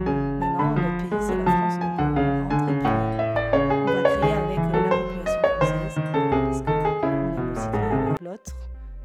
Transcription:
0.06 0.57 C#3 medium
0.06 0.28 G#5 medium
0.42 0.58 A5 medium
0.59 0.76 D3 medium
0.59 1.44 B5 medium
0.76 0.98 F3 medium
1.12 1.29 G#3 medium
1.29 1.46 F#3 medium
1.46 1.97 F3 medium
1.46 1.68 A5 medium
1.81 1.98 G#5 medium
1.98 2.15 D3 medium
1.98 2.15 F#5 medium
2.16 2.38 C#3 medium
2.16 2.38 F5 medium
2.50 2.67 D3 medium
2.50 2.72 G#5 medium
2.67 2.84 C#3 medium
2.85 3.52 A2 medium
2.85 3.06 F#5 medium
3.19 3.36 E5 medium
3.36 3.53 D5 medium
3.53 4.21 C#3 medium
3.53 3.70 C#5 medium
3.70 3.88 G#4 medium
3.87 4.05 B4 medium
4.05 4.22 C#5 medium
4.22 4.44 D#3 medium
4.22 4.73 G#4 medium
4.57 4.74 E3 medium
4.73 5.59 F#3 medium
4.73 4.91 A4 medium
4.91 5.13 C5 medium
5.26 5.44 D#5 medium
5.44 5.61 C#5 medium
5.61 5.83 D#3 medium
5.61 6.13 C5 medium
5.96 6.14 D#3 medium
6.14 6.31 C#3 medium
6.14 6.31 A4 medium
6.32 6.54 C3 medium
6.32 6.54 G#4 medium
6.67 6.89 D#3 medium
6.67 6.84 A4 medium
6.85 7.02 G#4 medium
7.03 7.24 C#3 medium
7.03 7.71 E4 medium
7.37 7.55 B2 medium
7.56 7.73 A2 medium
7.73 7.91 G#2 medium
7.73 7.82 G#4 soft
7.82 7.90 A4 soft
7.90 8.09 C3 medium
7.90 7.98 G#4 soft
7.99 8.06 A4 soft
8.06 8.17 D#3 medium
8.06 8.14 G#4 soft

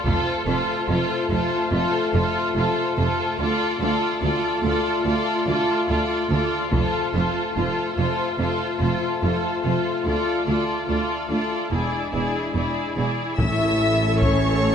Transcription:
0.04 0.13 F1 medium
0.04 0.14 F2 medium
0.04 3.35 A3 medium
0.04 3.35 F4 medium
0.04 0.47 F4 medium
0.04 0.45 A4 medium
0.04 0.46 C5 soft
0.04 taiko soft
0.46 0.55 F1 medium
0.46 0.55 F2 medium
0.46 0.88 F4 soft
0.46 0.87 A4 soft
0.46 0.88 C5 soft
0.88 0.97 F1 medium
0.88 0.96 F2 medium
0.88 1.30 F4 soft
0.88 1.28 A4 soft
0.88 1.30 C5 soft
1.29 1.39 F1 medium
1.29 1.38 F2 soft
1.29 1.71 F4 soft
1.29 1.71 A4 soft
1.29 1.72 C5 soft
1.29 taiko soft
1.72 1.80 F1 soft
1.72 1.80 F2 medium
1.72 2.13 F4 soft
1.72 2.11 A4 soft
1.72 2.13 C5 medium
2.12 2.23 F1 medium
2.12 2.22 F2 medium
2.12 2.55 F4 medium
2.12 2.54 A4 medium
2.12 2.55 C5 soft
2.55 2.63 F1 soft
2.55 2.63 F2 soft
2.55 2.96 F4 soft
2.55 2.96 A4 medium
2.55 2.96 C5 soft
2.97 3.06 F1 medium
2.97 3.05 F2 medium
2.97 3.38 F4 soft
2.97 3.38 A4 soft
2.97 3.38 C5 soft
3.39 3.47 D2 medium
3.39 3.47 D2 soft
3.39 6.55 A3 medium
3.39 6.55 F4 medium
3.39 3.80 F4 medium
3.39 3.79 A4 medium
3.39 3.80 D5 soft
3.80 3.89 D2 medium
3.80 3.90 D2 soft
3.80 4.22 F4 medium
3.80 4.21 A4 soft
3.80 4.21 D5 soft
4.22 4.30 D2 medium
4.22 4.31 D2 medium
4.22 4.63 F4 soft
4.22 4.62 A4 soft
4.22 4.62 D5 soft
4.62 4.70 D2 soft
4.62 4.72 D2 medium
4.62 5.05 F4 soft
4.62 5.04 A4 medium
4.62 5.04 D5 soft
5.05 5.13 D2 medium
5.05 5.14 D2 soft
5.05 5.46 F4 soft
5.05 5.46 A4 soft
5.05 5.45 D5 soft
5.46 5.55 D2 medium
5.46 5.55 D2 soft
5.46 5.87 F4 soft
5.46 5.88 A4 soft
5.46 5.87 D5 soft
5.88 5.96 D2 medium
5.88 5.97 D2 soft
5.88 6.29 F4 soft
5.88 6.29 A4 soft
5.88 6.29 D5 soft
6.30 6.38 D2 soft
6.30 6.39 D2 soft
6.30 6.71 F4 soft
6.30 6.69 A4 soft
6.30 6.71 D5 soft
6.70 6.80 F1 medium
6.70 6.79 F2 medium
6.70 11.69 A3 soft
6.70 11.68 F4 medium
6.70 7.13 F4 soft
6.70 7.12 A4 medium
6.70 7.12 C5 soft
6.70 taiko medium
7.13 7.23 F1 soft
7.13 7.22 F2 medium
7.13 7.54 F4 soft
7.13 7.54 A4 soft
7.13 7.53 C5 soft
7.54 7.65 F1 soft
7.54 7.65 F2 soft
7.54 7.95 F4 soft
7.54 7.96 A4 soft
7.54 7.94 C5 soft
7.95 8.06 F1 soft
7.95 8.06 F2 soft
7.95 8.37 F4 soft
7.95 8.36 A4 soft
7.95 8.37 C5 soft
8.38 8.48 F1 soft
8.38 8.47 F2 soft
8.38 8.78 F4 soft
8.38 8.78 A4 soft
8.38 8.78 C5 soft
8.79 8.89 F1 soft
8.79 8.89 F2 soft
8.79 9.21 F4 soft
8.79 9.21 A4 soft
8.79 9.20 C5 soft
9.21 9.31 F1 soft
9.21 9.30 F2 soft
9.21 9.62 F4 soft
9.21 9.63 A4 soft
9.21 9.62 C5 soft
9.63 9.72 F1 soft
9.63 9.72 F2 soft
9.63 10.04 F4 soft
9.63 10.05 A4 soft
9.63 10.04 C5 soft
10.05 10.13 D2 soft
10.05 10.14 D2 soft
10.05 10.45 F4 soft
10.05 10.47 A4 soft
10.05 10.45 D5 soft
10.46 10.55 D2 soft
10.46 10.56 D2 soft
10.46 10.86 F4 soft
10.46 10.87 A4 soft
10.46 10.87 D5 soft
10.88 10.97 D2 soft
10.88 11.28 F4 soft
10.88 11.29 A4 soft
10.88 11.28 D5 soft
11.29 11.39 D2 soft
11.29 11.71 F4 soft
11.29 11.72 A4 soft
11.29 11.70 D5 soft
11.71 11.81 E1 soft
11.71 11.80 E2 soft
11.71 13.03 G#3 soft
11.71 13.03 D4 soft
11.71 12.12 E4 soft
11.71 12.13 G#4 soft
11.71 12.11 D5 soft
12.12 12.22 E1 soft
12.12 12.21 E2 soft
12.12 12.54 E4 soft
12.12 12.54 G#4 soft
12.12 12.53 D5 soft
12.54 12.63 E1 soft
12.54 12.62 E2 soft
12.54 12.96 E4 soft
12.54 12.96 G#4 soft
12.54 12.94 D5 soft
12.96 13.05 E1 soft
12.96 13.05 E2 soft
12.96 13.38 E4 soft
12.96 13.38 G#4 soft
12.96 13.37 D5 soft
13.37 14.75 A1 soft
13.37 14.60 A2 medium
13.37 14.75 A2 soft
13.37 14.75 C#4 soft
13.37 14.18 E4 medium
13.37 14.75 A4 soft
13.37 14.18 E5 medium
13.37 14.17 E6 medium
13.37 taiko medium
14.20 14.75 C#4 soft
14.20 14.75 C#5 soft
14.20 14.75 C#6 medium
14.20 taiko medium

